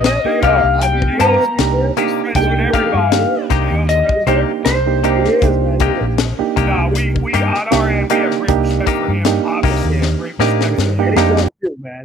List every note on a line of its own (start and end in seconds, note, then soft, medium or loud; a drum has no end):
0.00 0.16 A#1 medium
0.00 0.11 A#3 medium
0.00 0.11 C4 medium
0.00 0.11 D#4 medium
0.00 0.11 G4 medium
0.00 closed hi-hat medium
0.04 0.43 D#5 medium
0.04 snare medium
0.24 1.41 A#3 medium
0.24 1.41 D4 medium
0.24 1.42 D#4 medium
0.24 1.41 G4 medium
0.24 muted fingered electric bass stroke soft
0.42 0.59 C2 medium
0.42 0.67 C3 medium
0.42 0.67 A#3 medium
0.42 0.67 D#4 medium
0.42 0.67 G4 medium
0.42 0.82 F5 medium
0.42 kick medium
0.42 closed hi-hat medium
0.63 1.08 C2 medium
0.81 1.20 G5 medium
0.81 closed hi-hat medium
1.02 kick medium
1.20 1.36 G2 medium
1.20 1.44 C3 medium
1.20 1.44 A#3 medium
1.20 1.44 D#4 medium
1.20 1.44 G4 medium
1.20 1.93 A#5 medium
1.20 closed hi-hat medium
1.58 1.89 C2 medium
1.58 1.92 A#3 medium
1.58 1.92 D4 medium
1.58 1.92 D#4 medium
1.58 1.92 G4 medium
1.58 snare loud
1.58 closed hi-hat medium
1.97 2.21 C3 medium
1.97 2.30 A#3 medium
1.97 2.21 A#3 medium
1.97 2.30 D4 medium
1.97 2.30 D#4 medium
1.97 2.21 D#4 medium
1.97 2.31 G4 medium
1.97 2.21 G4 medium
1.97 closed hi-hat medium
2.35 2.65 C2 medium
2.35 3.02 A#3 medium
2.35 3.02 D4 medium
2.35 3.03 D#4 medium
2.35 3.03 G4 medium
2.35 2.73 G5 medium
2.35 kick medium
2.35 closed hi-hat medium
2.73 2.97 C3 medium
2.73 2.98 A#3 medium
2.73 2.98 D#4 medium
2.73 2.98 G4 medium
2.73 3.46 F5 medium
2.73 kick medium
2.73 closed hi-hat medium
2.94 3.24 G2 medium
3.12 4.12 A#3 medium
3.12 4.12 D4 medium
3.12 4.13 D#4 medium
3.12 4.13 G4 medium
3.12 snare loud
3.12 closed hi-hat medium
3.50 3.67 C2 medium
3.50 3.74 C3 medium
3.50 3.74 A#3 medium
3.50 3.75 D#4 medium
3.50 3.75 G4 medium
3.50 kick medium
3.50 snare soft
3.50 closed hi-hat medium
3.71 4.01 D#2 medium
3.89 4.24 D#5 medium
3.89 closed hi-hat medium
4.09 kick medium
4.26 4.43 C2 medium
4.26 4.51 C3 medium
4.26 4.77 A#3 medium
4.26 4.51 A#3 medium
4.26 4.78 D4 medium
4.26 4.51 D#4 medium
4.26 4.78 D#4 medium
4.26 4.52 G4 medium
4.26 4.78 G4 medium
4.26 4.37 C5 medium
4.26 closed hi-hat medium
4.65 5.26 C2 medium
4.65 6.91 C5 medium
4.65 snare loud
4.65 closed hi-hat medium
4.86 5.01 A#3 medium
4.86 5.02 D4 medium
4.86 5.02 D#4 medium
4.86 5.02 G4 medium
5.04 5.28 C3 medium
5.04 5.37 A#3 medium
5.04 5.28 A#3 medium
5.04 5.37 D4 medium
5.04 5.28 D#4 medium
5.04 5.38 D#4 medium
5.04 5.38 G4 medium
5.04 5.28 G4 medium
5.04 closed hi-hat medium
5.24 snare soft
5.42 5.89 C2 loud
5.42 6.25 A#3 medium
5.42 6.25 D4 medium
5.42 6.25 D#4 medium
5.42 6.26 G4 medium
5.42 kick loud
5.42 closed hi-hat medium
5.79 6.04 C3 medium
5.79 6.05 A#3 medium
5.79 6.05 D#4 medium
5.79 6.05 G4 medium
5.79 kick medium
5.79 closed hi-hat medium
6.01 6.31 A#1 medium
6.18 snare loud
6.18 closed hi-hat medium
6.39 7.55 A#3 medium
6.39 7.55 D4 medium
6.39 7.55 D#4 medium
6.39 7.55 G4 medium
6.39 muted fingered electric bass stroke soft
6.56 6.73 C2 medium
6.56 6.81 C3 medium
6.56 6.81 A#3 medium
6.56 6.81 D#4 medium
6.56 6.81 G4 medium
6.56 kick medium
6.56 closed hi-hat medium
6.78 7.22 C2 medium
6.95 closed hi-hat medium
7.16 kick medium
7.33 7.50 G2 medium
7.33 7.57 C3 medium
7.33 7.58 A#3 medium
7.33 7.58 D#4 medium
7.33 7.58 G4 medium
7.33 closed hi-hat medium
7.54 snare soft
7.71 8.02 C2 medium
7.71 8.05 A#3 medium
7.71 8.05 D4 medium
7.71 8.05 D#4 medium
7.71 8.05 G4 medium
7.71 snare loud
7.71 closed hi-hat medium
8.10 8.34 C3 medium
8.10 8.34 A#3 medium
8.10 8.44 A#3 medium
8.10 8.44 D4 medium
8.10 8.34 D#4 medium
8.10 8.44 D#4 medium
8.10 8.44 G4 medium
8.10 8.35 G4 medium
8.10 closed hi-hat medium
8.31 snare soft
8.48 8.79 C2 medium
8.48 9.15 A#3 medium
8.48 9.15 D4 medium
8.48 9.16 D#4 medium
8.48 9.16 G4 loud
8.48 kick loud
8.48 closed hi-hat medium
8.69 snare soft
8.86 9.11 C3 medium
8.86 9.11 A#3 medium
8.86 9.11 D#4 medium
8.86 9.11 G4 medium
8.86 kick medium
8.86 closed hi-hat medium
9.08 9.38 G2 medium
9.25 10.25 A#3 medium
9.25 10.26 D4 medium
9.25 10.26 D#4 medium
9.25 10.26 G4 medium
9.25 snare medium
9.25 closed hi-hat medium
9.63 9.80 C2 medium
9.63 9.87 C3 medium
9.63 9.88 A#3 medium
9.63 9.88 D#4 medium
9.63 9.88 G4 medium
9.63 kick medium
9.63 open hi-hat medium
9.84 10.14 D#2 medium
10.02 snare medium
10.39 10.74 A2 medium
10.39 10.64 C3 medium
10.39 10.64 A#3 medium
10.39 10.90 D4 medium
10.39 10.91 D#4 medium
10.39 10.64 D#4 medium
10.39 10.91 G4 medium
10.39 10.65 G4 medium
10.39 10.90 A#4 medium
10.39 snare medium
10.61 snare medium
10.78 11.12 G2 medium
10.78 snare medium
10.99 11.14 A#3 medium
10.99 11.14 D4 medium
10.99 11.14 D#4 medium
10.99 11.15 G4 medium
11.16 11.48 F2 medium
11.16 11.41 C3 medium
11.16 11.48 A#3 medium
11.16 11.41 A#3 medium
11.16 11.48 D4 medium
11.16 11.48 D#4 medium
11.16 11.41 D#4 medium
11.16 11.48 G4 medium
11.16 11.41 G4 medium
11.16 snare medium
11.37 snare medium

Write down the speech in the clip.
Jo, yeah, I mean, Jo's, he's friends with everybody. Jo's friends with everybody. He is, man. He is, man. He, nah, we we on our end we have great respect for him. Obviously, yeah, we have great respect we for do. you. And he does too, man.